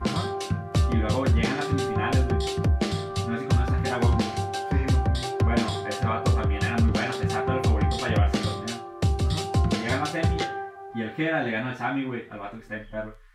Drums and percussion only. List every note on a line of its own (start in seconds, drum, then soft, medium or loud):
0.05 snare loud
0.05 closed hi-hat medium
0.16 mid tom medium
0.16 tambourine medium
0.40 closed hi-hat medium
0.50 mid tom medium
0.75 kick loud
0.75 closed hi-hat medium
0.75 mid tom medium
0.92 kick medium
1.09 closed hi-hat medium
1.09 mid tom medium
1.26 kick loud
1.26 closed hi-hat soft
1.37 mid tom medium
1.43 snare loud
1.43 closed hi-hat medium
1.61 closed hi-hat medium
1.61 tambourine soft
1.71 mid tom medium
1.78 closed hi-hat medium
1.95 mid tom medium
2.13 kick loud
2.13 closed hi-hat medium
2.30 kick medium
2.30 mid tom medium
2.40 tambourine soft
2.47 closed hi-hat medium
2.57 mid tom medium
2.64 kick loud
2.81 snare loud
2.81 closed hi-hat medium
2.91 mid tom medium
2.91 tambourine medium
3.16 closed hi-hat medium
3.16 mid tom medium
3.50 kick loud
3.50 closed hi-hat medium
3.50 mid tom medium
3.68 kick medium
3.78 mid tom medium
3.85 closed hi-hat medium
4.02 kick loud
4.02 closed hi-hat soft
4.12 mid tom medium
4.19 snare loud
4.19 closed hi-hat medium
4.36 closed hi-hat medium
4.36 mid tom soft
4.54 closed hi-hat medium
4.71 kick medium
4.71 mid tom medium
4.88 kick loud
4.88 closed hi-hat medium
5.06 kick medium
5.06 mid tom soft
5.15 tambourine soft
5.22 closed hi-hat medium
5.40 kick loud
5.40 mid tom medium
5.57 snare loud
5.57 closed hi-hat medium
5.68 mid tom medium
5.68 tambourine medium
5.91 closed hi-hat medium
6.02 mid tom medium
6.26 kick loud
6.26 closed hi-hat medium
6.26 mid tom medium
6.43 kick medium
6.61 closed hi-hat medium
6.61 mid tom medium
6.78 kick loud
6.78 closed hi-hat soft
6.88 mid tom medium
6.95 snare loud
6.95 closed hi-hat medium
7.12 closed hi-hat medium
7.12 tambourine soft
7.23 mid tom medium
7.30 closed hi-hat medium
7.48 mid tom medium
7.64 kick loud
7.64 closed hi-hat medium
7.81 kick medium
7.81 mid tom medium
7.91 tambourine soft
7.99 closed hi-hat medium
8.09 mid tom medium
8.16 kick loud
8.34 snare loud
8.34 closed hi-hat medium
8.43 mid tom medium
8.43 tambourine medium
8.68 closed hi-hat medium
9.02 kick loud
9.02 closed hi-hat medium
9.02 mid tom medium
9.19 kick medium
9.19 closed hi-hat medium
9.30 mid tom medium
9.30 tambourine soft
9.37 closed hi-hat medium
9.54 kick loud
9.54 closed hi-hat medium
9.64 mid tom medium
9.71 snare loud
9.71 closed hi-hat medium
9.89 closed hi-hat medium
9.89 mid tom medium
9.89 tambourine soft
10.05 closed hi-hat medium
10.23 kick medium
10.23 closed hi-hat soft
10.23 mid tom medium
10.40 snare loud
10.40 clap medium